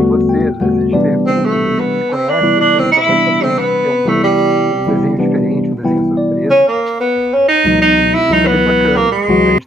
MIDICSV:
0, 0, Header, 1, 3, 480
1, 0, Start_track
1, 0, Tempo, 653595
1, 932, Time_signature, 4, 2, 24, 8
1, 7038, End_track
2, 0, Start_track
2, 0, Title_t, "Tenor saxophone"
2, 0, Program_c, 0, 66
2, 0, Note_on_c, 0, 59, 76
2, 173, Note_off_c, 0, 59, 0
2, 930, Note_on_c, 0, 60, 80
2, 1067, Note_on_c, 0, 57, 69
2, 1078, Note_off_c, 0, 60, 0
2, 1318, Note_on_c, 0, 59, 72
2, 1329, Note_off_c, 0, 57, 0
2, 1561, Note_on_c, 0, 60, 82
2, 1572, Note_off_c, 0, 59, 0
2, 1683, Note_on_c, 0, 62, 93
2, 1694, Note_off_c, 0, 60, 0
2, 1908, Note_off_c, 0, 62, 0
2, 1912, Note_on_c, 0, 62, 91
2, 2050, Note_on_c, 0, 60, 81
2, 2061, Note_off_c, 0, 62, 0
2, 2140, Note_off_c, 0, 60, 0
2, 2144, Note_on_c, 0, 64, 96
2, 2521, Note_on_c, 0, 60, 82
2, 2532, Note_off_c, 0, 64, 0
2, 2633, Note_on_c, 0, 59, 89
2, 2644, Note_off_c, 0, 60, 0
2, 2998, Note_on_c, 0, 57, 72
2, 3009, Note_off_c, 0, 59, 0
2, 3100, Note_off_c, 0, 57, 0
2, 3110, Note_on_c, 0, 55, 71
2, 3792, Note_off_c, 0, 55, 0
2, 4775, Note_on_c, 0, 61, 84
2, 4895, Note_off_c, 0, 61, 0
2, 4905, Note_on_c, 0, 58, 69
2, 5127, Note_off_c, 0, 58, 0
2, 5144, Note_on_c, 0, 59, 79
2, 5389, Note_on_c, 0, 61, 75
2, 5400, Note_off_c, 0, 59, 0
2, 5492, Note_off_c, 0, 61, 0
2, 5496, Note_on_c, 0, 63, 95
2, 5716, Note_off_c, 0, 63, 0
2, 5741, Note_on_c, 0, 63, 101
2, 5979, Note_on_c, 0, 64, 98
2, 5990, Note_off_c, 0, 63, 0
2, 6119, Note_on_c, 0, 63, 91
2, 6130, Note_off_c, 0, 64, 0
2, 6219, Note_on_c, 0, 59, 93
2, 6230, Note_off_c, 0, 63, 0
2, 6581, Note_on_c, 0, 58, 81
2, 6592, Note_off_c, 0, 59, 0
2, 6689, Note_off_c, 0, 58, 0
2, 6696, Note_on_c, 0, 56, 81
2, 7038, Note_off_c, 0, 56, 0
2, 7038, End_track
3, 0, Start_track
3, 0, Title_t, "Tine electric piano"
3, 0, Program_c, 1, 4
3, 0, Note_on_c, 1, 40, 72
3, 0, Note_on_c, 1, 50, 71
3, 0, Note_on_c, 1, 55, 66
3, 0, Note_on_c, 1, 57, 71
3, 0, Note_on_c, 1, 59, 70
3, 0, Note_on_c, 1, 66, 89
3, 214, Note_on_c, 1, 79, 62
3, 343, Note_off_c, 1, 40, 0
3, 343, Note_off_c, 1, 50, 0
3, 344, Note_off_c, 1, 55, 0
3, 348, Note_off_c, 1, 57, 0
3, 348, Note_off_c, 1, 59, 0
3, 349, Note_off_c, 1, 66, 0
3, 436, Note_off_c, 1, 79, 0
3, 441, Note_on_c, 1, 40, 63
3, 443, Note_on_c, 1, 50, 64
3, 445, Note_on_c, 1, 55, 62
3, 449, Note_on_c, 1, 78, 52
3, 451, Note_on_c, 1, 57, 63
3, 454, Note_on_c, 1, 59, 64
3, 458, Note_on_c, 1, 66, 71
3, 673, Note_off_c, 1, 78, 0
3, 674, Note_off_c, 1, 55, 0
3, 674, Note_on_c, 1, 48, 82
3, 681, Note_off_c, 1, 59, 0
3, 682, Note_on_c, 1, 52, 70
3, 683, Note_on_c, 1, 55, 75
3, 683, Note_on_c, 1, 74, 62
3, 687, Note_off_c, 1, 40, 0
3, 687, Note_off_c, 1, 50, 0
3, 690, Note_on_c, 1, 59, 74
3, 690, Note_on_c, 1, 62, 82
3, 692, Note_off_c, 1, 57, 0
3, 695, Note_off_c, 1, 66, 0
3, 911, Note_off_c, 1, 74, 0
3, 1456, Note_off_c, 1, 48, 0
3, 1460, Note_off_c, 1, 52, 0
3, 1461, Note_off_c, 1, 55, 0
3, 1464, Note_off_c, 1, 59, 0
3, 1464, Note_off_c, 1, 62, 0
3, 1770, Note_on_c, 1, 48, 65
3, 1774, Note_on_c, 1, 52, 61
3, 1776, Note_on_c, 1, 55, 59
3, 1780, Note_on_c, 1, 59, 64
3, 1787, Note_on_c, 1, 64, 75
3, 2133, Note_off_c, 1, 48, 0
3, 2135, Note_off_c, 1, 52, 0
3, 2136, Note_off_c, 1, 55, 0
3, 2138, Note_off_c, 1, 59, 0
3, 2142, Note_off_c, 1, 64, 0
3, 2255, Note_on_c, 1, 48, 59
3, 2263, Note_on_c, 1, 52, 58
3, 2265, Note_on_c, 1, 55, 57
3, 2270, Note_on_c, 1, 59, 62
3, 2273, Note_on_c, 1, 62, 73
3, 2803, Note_off_c, 1, 48, 0
3, 2807, Note_off_c, 1, 52, 0
3, 2808, Note_off_c, 1, 55, 0
3, 2811, Note_off_c, 1, 59, 0
3, 2812, Note_off_c, 1, 62, 0
3, 2977, Note_on_c, 1, 48, 79
3, 2979, Note_on_c, 1, 52, 68
3, 2983, Note_on_c, 1, 55, 70
3, 2987, Note_on_c, 1, 59, 65
3, 2994, Note_on_c, 1, 64, 86
3, 3437, Note_off_c, 1, 48, 0
3, 3438, Note_off_c, 1, 52, 0
3, 3440, Note_off_c, 1, 55, 0
3, 3442, Note_off_c, 1, 59, 0
3, 3445, Note_off_c, 1, 64, 0
3, 3570, Note_on_c, 1, 48, 73
3, 3575, Note_on_c, 1, 52, 64
3, 3579, Note_on_c, 1, 55, 69
3, 3582, Note_on_c, 1, 59, 66
3, 3583, Note_on_c, 1, 64, 81
3, 3760, Note_off_c, 1, 48, 0
3, 3762, Note_off_c, 1, 52, 0
3, 3764, Note_off_c, 1, 55, 0
3, 3766, Note_off_c, 1, 59, 0
3, 3766, Note_off_c, 1, 64, 0
3, 3805, Note_on_c, 1, 48, 82
3, 3808, Note_on_c, 1, 52, 71
3, 3813, Note_on_c, 1, 55, 78
3, 3817, Note_on_c, 1, 59, 79
3, 3819, Note_on_c, 1, 62, 79
3, 4186, Note_off_c, 1, 48, 0
3, 4187, Note_off_c, 1, 52, 0
3, 4190, Note_off_c, 1, 55, 0
3, 4192, Note_off_c, 1, 59, 0
3, 4193, Note_off_c, 1, 62, 0
3, 4284, Note_on_c, 1, 48, 62
3, 4288, Note_on_c, 1, 52, 69
3, 4292, Note_on_c, 1, 55, 57
3, 4293, Note_on_c, 1, 59, 70
3, 4294, Note_on_c, 1, 79, 59
3, 4299, Note_on_c, 1, 64, 81
3, 4516, Note_off_c, 1, 79, 0
3, 4533, Note_on_c, 1, 74, 62
3, 4755, Note_off_c, 1, 74, 0
3, 4767, Note_off_c, 1, 48, 0
3, 4769, Note_off_c, 1, 52, 0
3, 4771, Note_off_c, 1, 55, 0
3, 4772, Note_off_c, 1, 59, 0
3, 4775, Note_off_c, 1, 64, 0
3, 5611, Note_on_c, 1, 37, 67
3, 5616, Note_on_c, 1, 47, 57
3, 5617, Note_on_c, 1, 52, 58
3, 5620, Note_on_c, 1, 54, 60
3, 5624, Note_on_c, 1, 56, 61
3, 5628, Note_on_c, 1, 63, 78
3, 5972, Note_off_c, 1, 37, 0
3, 5974, Note_off_c, 1, 47, 0
3, 5975, Note_off_c, 1, 52, 0
3, 5976, Note_off_c, 1, 54, 0
3, 5978, Note_off_c, 1, 56, 0
3, 5980, Note_off_c, 1, 63, 0
3, 6091, Note_on_c, 1, 37, 62
3, 6093, Note_on_c, 1, 47, 59
3, 6098, Note_on_c, 1, 52, 58
3, 6100, Note_on_c, 1, 54, 60
3, 6101, Note_on_c, 1, 56, 56
3, 6103, Note_on_c, 1, 64, 63
3, 6639, Note_off_c, 1, 37, 0
3, 6639, Note_off_c, 1, 47, 0
3, 6642, Note_off_c, 1, 52, 0
3, 6643, Note_off_c, 1, 54, 0
3, 6644, Note_off_c, 1, 56, 0
3, 6645, Note_off_c, 1, 64, 0
3, 6817, Note_on_c, 1, 37, 78
3, 6820, Note_on_c, 1, 47, 69
3, 6824, Note_on_c, 1, 54, 74
3, 6825, Note_on_c, 1, 52, 75
3, 6829, Note_on_c, 1, 56, 67
3, 6829, Note_on_c, 1, 66, 91
3, 7038, Note_off_c, 1, 37, 0
3, 7038, Note_off_c, 1, 47, 0
3, 7038, Note_off_c, 1, 52, 0
3, 7038, Note_off_c, 1, 54, 0
3, 7038, Note_off_c, 1, 56, 0
3, 7038, Note_off_c, 1, 66, 0
3, 7038, End_track
0, 0, End_of_file